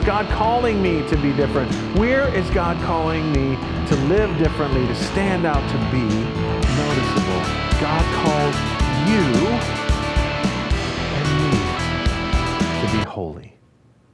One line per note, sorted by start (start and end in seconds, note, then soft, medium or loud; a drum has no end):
0.00 0.22 D1 medium
0.00 1.11 D2 medium
0.00 1.41 D2 medium
0.00 0.30 A2 medium
0.00 1.12 A2 medium
0.00 0.28 D3 medium
0.00 0.84 A3 medium
0.00 0.57 E4 medium
0.00 kick loud
0.00 floor tom medium
0.05 1.13 D3 medium
0.29 0.50 D1 medium
0.29 1.40 D3 medium
0.29 kick medium
0.44 floor tom medium
0.58 0.97 D1 medium
0.58 2.79 E4 medium
0.85 1.67 A3 medium
1.13 1.53 D1 medium
1.13 1.94 D2 medium
1.13 1.96 A2 medium
1.13 1.95 A2 medium
1.13 1.96 D3 medium
1.13 kick loud
1.13 floor tom medium
1.41 1.96 D3 medium
1.41 floor tom medium
1.56 floor tom medium
1.68 1.89 D1 medium
1.68 1.96 A3 medium
1.68 snare medium
1.68 floor tom medium
1.68 mid tom medium
1.95 2.16 E1 medium
1.95 3.05 E2 medium
1.95 2.22 E2 medium
1.95 3.06 B2 medium
1.95 3.05 E3 medium
1.95 kick loud
1.95 floor tom medium
1.95 mid tom medium
2.24 2.63 E1 medium
2.24 3.62 E2 medium
2.24 floor tom medium
2.52 3.61 G3 medium
2.52 kick medium
2.66 floor tom medium
2.79 3.19 E1 medium
2.79 4.17 E4 medium
3.06 4.16 E2 medium
3.06 4.16 B2 medium
3.06 4.46 E3 medium
3.06 3.88 B3 medium
3.34 3.54 E1 medium
3.34 5.54 E3 medium
3.34 kick loud
3.34 floor tom medium
3.62 3.82 E1 medium
3.62 4.45 G3 medium
3.62 floor tom medium
3.76 floor tom medium
3.90 4.09 B1 medium
3.90 4.45 B3 medium
3.90 snare medium
3.90 floor tom medium
3.90 mid tom medium
4.17 4.37 B1 medium
4.17 4.99 E4 medium
4.17 kick medium
4.17 floor tom medium
4.17 mid tom medium
4.43 4.64 A1 medium
4.43 5.52 A2 medium
4.43 5.82 A2 medium
4.43 5.53 E3 medium
4.43 5.54 A3 medium
4.43 kick loud
4.43 floor tom medium
4.72 4.92 A1 medium
4.72 5.80 C#4 medium
4.72 kick medium
4.86 floor tom medium
4.99 5.39 A1 medium
4.99 6.35 A4 medium
4.99 snare medium
5.13 floor tom medium
5.26 6.07 E4 medium
5.26 mid tom medium
5.53 5.93 A1 medium
5.53 6.61 A2 medium
5.53 6.62 E3 medium
5.53 6.64 A3 medium
5.53 6.63 A3 medium
5.53 kick loud
5.53 floor tom medium
5.68 mid tom medium
5.82 6.64 C#4 medium
5.82 floor tom medium
5.95 floor tom medium
6.09 6.28 A1 medium
6.09 6.63 E4 medium
6.09 snare soft
6.22 high tom medium
6.35 6.56 A1 medium
6.35 6.63 A4 medium
6.35 mid tom medium
6.49 floor tom medium
6.62 6.82 D1 medium
6.62 7.17 D2 loud
6.62 6.89 A2 loud
6.62 6.91 D3 medium
6.62 6.92 A3 loud
6.62 6.93 E4 loud
6.62 kick loud
6.62 crash loud
6.90 7.09 D1 medium
6.90 7.17 A2 medium
6.90 7.19 D3 medium
6.90 7.19 A3 medium
6.90 7.20 E4 medium
6.90 7.42 F#4 medium
6.90 7.45 F#5 loud
6.90 closed hi-hat medium
7.03 closed hi-hat soft
7.17 7.37 D1 medium
7.17 7.58 D2 medium
7.17 7.43 A2 loud
7.17 7.32 D3 loud
7.17 7.31 A3 loud
7.17 7.30 E4 loud
7.17 snare loud
7.17 closed hi-hat loud
7.30 7.44 D3 medium
7.30 7.45 A3 medium
7.30 7.47 E4 medium
7.30 closed hi-hat soft
7.44 7.64 D1 medium
7.44 7.85 A2 medium
7.44 7.60 D3 medium
7.44 7.59 A3 medium
7.44 7.71 E4 medium
7.44 7.58 E4 medium
7.44 7.71 E5 loud
7.44 muted distorted electric guitar stroke soft
7.44 closed hi-hat medium
7.58 7.87 D3 medium
7.58 7.86 A3 medium
7.58 7.85 E4 medium
7.71 7.90 D1 medium
7.71 7.98 D4 medium
7.71 8.00 D5 medium
7.71 kick loud
7.71 closed hi-hat loud
7.85 7.99 D3 medium
7.85 8.00 A3 medium
7.85 8.02 E4 medium
7.99 8.17 D1 loud
7.99 8.26 A2 medium
7.99 8.15 D3 medium
7.99 8.14 A3 medium
7.99 8.12 E4 medium
7.99 8.51 F#4 medium
7.99 8.54 F#5 medium
7.99 kick medium
7.99 closed hi-hat medium
8.12 8.27 D3 medium
8.12 8.27 A3 medium
8.12 8.29 E4 medium
8.12 closed hi-hat soft
8.26 8.78 D2 medium
8.26 8.45 D2 medium
8.26 8.52 A2 medium
8.26 8.54 D3 loud
8.26 8.55 A3 loud
8.26 8.57 E4 loud
8.26 snare loud
8.26 closed hi-hat loud
8.38 8.52 D3 medium
8.38 8.53 A3 medium
8.38 8.55 E4 medium
8.38 closed hi-hat medium
8.53 8.72 D1 medium
8.53 8.79 A2 medium
8.53 8.69 D3 medium
8.53 8.67 A3 medium
8.53 8.73 E4 medium
8.53 8.73 E5 medium
8.53 closed hi-hat medium
8.57 8.67 E4 medium
8.66 8.81 A3 medium
8.66 8.82 E4 medium
8.66 closed hi-hat soft
8.70 8.80 D3 medium
8.74 8.80 C#5 medium
8.79 8.99 D1 medium
8.79 9.33 D2 loud
8.79 9.06 A2 loud
8.79 9.07 D3 loud
8.79 9.08 A3 loud
8.79 10.66 D4 medium
8.79 9.10 E4 loud
8.79 10.66 D5 medium
8.79 kick loud
8.79 closed hi-hat loud
8.93 closed hi-hat soft
9.07 9.27 D1 medium
9.07 9.34 A2 medium
9.07 9.34 D3 medium
9.07 9.35 A3 medium
9.07 9.37 E4 medium
9.07 closed hi-hat medium
9.20 closed hi-hat soft
9.34 9.72 D1 medium
9.34 9.75 D2 loud
9.34 9.60 A2 loud
9.34 9.49 D3 loud
9.34 9.48 A3 loud
9.34 9.47 E4 loud
9.34 snare loud
9.34 closed hi-hat loud
9.47 9.61 D3 medium
9.47 9.63 A3 medium
9.47 9.64 E4 medium
9.61 10.02 A2 medium
9.61 9.77 D3 medium
9.61 9.75 A3 medium
9.61 9.74 E4 medium
9.61 muted distorted electric guitar stroke soft
9.61 closed hi-hat medium
9.75 10.04 D3 medium
9.75 10.02 A3 medium
9.75 10.01 E4 medium
9.75 closed hi-hat soft
9.89 10.07 D1 loud
9.89 kick loud
9.89 closed hi-hat loud
10.02 10.15 D3 medium
10.02 10.16 A3 medium
10.02 10.18 E4 medium
10.02 closed hi-hat medium
10.15 10.34 D1 loud
10.15 10.42 A2 medium
10.15 10.31 D3 medium
10.15 10.29 A3 medium
10.15 10.28 E4 medium
10.15 kick medium
10.15 closed hi-hat medium
10.29 10.43 D3 medium
10.29 10.44 A3 medium
10.29 10.45 E4 medium
10.42 10.61 B1 medium
10.42 10.68 D2 medium
10.42 10.69 A2 medium
10.42 10.69 D3 loud
10.42 10.69 A3 loud
10.42 10.72 E4 loud
10.42 snare loud
10.42 closed hi-hat loud
10.56 10.70 D3 medium
10.56 10.69 A3 medium
10.56 10.72 E4 medium
10.69 10.88 E1 medium
10.69 10.97 E2 loud
10.69 10.97 B2 loud
10.69 10.86 E3 loud
10.69 10.85 G3 loud
10.69 10.84 B3 loud
10.69 10.83 E4 loud
10.69 kick loud
10.69 crash loud
10.83 10.98 E3 medium
10.83 10.98 G3 medium
10.83 10.99 B3 medium
10.83 11.00 E4 medium
10.97 11.15 E1 loud
10.97 11.49 E2 loud
10.97 11.50 B2 medium
10.97 11.23 E3 loud
10.97 11.25 G3 loud
10.97 11.26 B3 loud
10.97 11.27 E4 loud
11.24 11.43 E1 medium
11.24 11.51 E3 medium
11.24 11.52 G3 medium
11.24 11.52 B3 medium
11.24 11.53 E4 medium
11.24 11.75 F#4 medium
11.24 11.75 F#5 loud
11.24 closed hi-hat medium
11.39 closed hi-hat soft
11.50 11.70 E1 medium
11.50 12.58 E2 loud
11.50 11.92 B2 loud
11.50 11.67 E3 loud
11.50 11.66 G3 loud
11.50 11.65 B3 loud
11.50 11.63 E4 loud
11.50 snare loud
11.50 closed hi-hat medium
11.64 11.76 E3 medium
11.64 11.78 G3 medium
11.64 11.79 B3 medium
11.64 11.80 E4 medium
11.64 closed hi-hat soft
11.77 11.96 E1 medium
11.77 11.94 E3 medium
11.77 11.92 G3 medium
11.77 11.91 B3 medium
11.77 13.04 E4 medium
11.77 13.04 E5 loud
11.77 muted distorted electric guitar stroke soft
11.77 closed hi-hat medium
11.81 11.91 E4 medium
11.91 12.20 E3 medium
11.91 12.19 G3 medium
11.91 12.18 B3 medium
11.91 12.17 E4 medium
12.06 12.24 E1 medium
12.06 kick loud
12.06 closed hi-hat loud
12.18 12.31 E3 medium
12.18 12.32 G3 medium
12.18 12.32 B3 medium
12.18 12.34 E4 medium
12.31 12.51 E1 loud
12.31 12.48 E3 medium
12.31 12.46 G3 medium
12.31 12.45 B3 medium
12.31 12.45 E4 medium
12.31 kick medium
12.31 closed hi-hat medium
12.45 12.60 E3 medium
12.45 12.59 G3 medium
12.45 12.60 B3 medium
12.45 12.61 E4 medium
12.45 closed hi-hat soft
12.58 13.04 E2 medium
12.58 12.78 E2 loud
12.58 13.04 B2 medium
12.58 12.85 E3 loud
12.58 12.85 G3 medium
12.58 12.87 B3 loud
12.58 12.88 E4 loud
12.58 snare loud
12.58 closed hi-hat loud
12.74 12.87 E3 medium
12.74 12.86 G3 medium
12.74 12.88 B3 medium
12.74 12.90 E4 medium
12.74 closed hi-hat soft
12.85 13.04 E1 medium
12.85 13.02 E3 medium
12.85 13.00 G3 medium
12.85 12.99 B3 medium
12.85 12.98 E4 medium
12.85 closed hi-hat medium
12.99 13.04 B3 medium
12.99 13.04 E4 medium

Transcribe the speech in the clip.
God calling me to be different? Where is God calling me to live differently, to stand out, to be noticeable? God calls you and me to be holy.